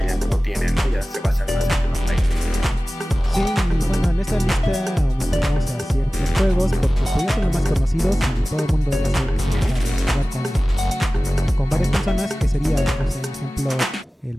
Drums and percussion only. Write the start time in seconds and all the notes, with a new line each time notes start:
0.08 open hi-hat, shaker
0.21 cross-stick, closed hi-hat, shaker
0.31 kick, closed hi-hat, shaker
0.55 open hi-hat, shaker
0.68 closed hi-hat, shaker
0.78 kick, snare, clap, closed hi-hat, shaker
0.91 snare
1.02 open hi-hat, shaker
1.14 cross-stick, closed hi-hat, shaker
1.25 kick, closed hi-hat, shaker
1.37 closed hi-hat
1.48 open hi-hat, shaker
1.60 closed hi-hat, shaker
1.71 kick, snare, clap, closed hi-hat, shaker
1.84 cross-stick
1.95 open hi-hat, shaker
2.07 closed hi-hat, shaker
2.18 kick, snare, closed hi-hat, shaker
2.23 snare, shaker
2.30 snare, shaker
2.36 snare, shaker
2.41 open hi-hat, shaker
2.54 snare, closed hi-hat, shaker
2.64 kick, snare, clap, closed hi-hat, shaker
2.77 closed hi-hat
2.87 open hi-hat, shaker
3.00 cross-stick, closed hi-hat, open hi-hat, shaker
3.11 kick, closed hi-hat, shaker
3.24 snare
3.34 open hi-hat, shaker
3.47 snare, closed hi-hat, shaker
3.57 kick, snare, clap, closed hi-hat, shaker
3.70 cross-stick, closed hi-hat
3.81 open hi-hat, shaker
3.94 cross-stick, closed hi-hat, shaker
4.04 kick, closed hi-hat, shaker
4.27 open hi-hat, shaker
4.40 closed hi-hat, shaker
4.50 kick, snare, clap, closed hi-hat, shaker
4.63 snare
4.73 open hi-hat, shaker
4.87 cross-stick, closed hi-hat, shaker
4.97 kick, closed hi-hat, shaker
5.10 closed hi-hat
5.20 open hi-hat, shaker
5.33 closed hi-hat, shaker
5.43 kick, snare, clap, closed hi-hat, shaker
5.56 cross-stick
5.67 open hi-hat, shaker
5.80 cross-stick, closed hi-hat, shaker
5.90 kick, closed hi-hat, shaker
6.13 open hi-hat, shaker
6.26 snare, closed hi-hat, shaker
6.36 kick, snare, clap, closed hi-hat, shaker
6.50 closed hi-hat
6.60 open hi-hat, shaker
6.72 cross-stick, closed hi-hat, open hi-hat, shaker
6.83 kick, closed hi-hat, shaker
6.96 snare
7.06 open hi-hat, shaker
7.19 snare, closed hi-hat, shaker
7.29 kick, snare, clap, closed hi-hat, shaker
7.42 cross-stick, closed hi-hat
7.53 open hi-hat, shaker
7.66 cross-stick, closed hi-hat, shaker
7.75 kick, closed hi-hat, shaker
7.99 open hi-hat, shaker
8.12 closed hi-hat, shaker
8.22 kick, snare, clap, closed hi-hat, shaker
8.35 snare
8.46 open hi-hat, shaker
8.59 cross-stick, closed hi-hat, shaker
8.68 kick, closed hi-hat, shaker
8.81 closed hi-hat
8.92 open hi-hat, shaker
9.05 closed hi-hat, shaker
9.15 kick, snare, clap, closed hi-hat, shaker
9.28 cross-stick
9.39 open hi-hat, shaker
9.51 closed hi-hat, shaker
9.61 kick, snare, closed hi-hat, shaker
9.68 snare, shaker
9.74 snare, shaker
9.80 snare, shaker
9.85 open hi-hat, shaker
9.98 snare, closed hi-hat, shaker
10.08 kick, snare, clap, closed hi-hat, shaker
10.21 closed hi-hat
10.31 open hi-hat, shaker
10.45 cross-stick, closed hi-hat, open hi-hat, shaker
10.55 kick, closed hi-hat, shaker
10.69 snare
10.78 open hi-hat, shaker
10.91 snare, closed hi-hat, shaker
11.01 kick, snare, clap, closed hi-hat, shaker
11.14 cross-stick, closed hi-hat
11.25 open hi-hat, shaker
11.37 cross-stick, closed hi-hat, shaker
11.48 kick, closed hi-hat, shaker
11.71 open hi-hat, shaker
11.84 closed hi-hat, shaker
11.94 kick, snare, clap, closed hi-hat, shaker
12.08 snare
12.18 open hi-hat, shaker
12.31 cross-stick, closed hi-hat, shaker
12.41 kick, closed hi-hat, shaker
12.53 closed hi-hat
12.64 open hi-hat, shaker
12.77 closed hi-hat, shaker
12.87 kick, snare, clap, closed hi-hat, shaker
13.01 cross-stick
13.11 open hi-hat, shaker
13.23 cross-stick, closed hi-hat, shaker
13.34 closed hi-hat, shaker
13.57 open hi-hat, shaker
13.70 snare, clap, closed hi-hat, shaker
13.80 snare, clap, closed hi-hat, shaker
13.93 snare, closed hi-hat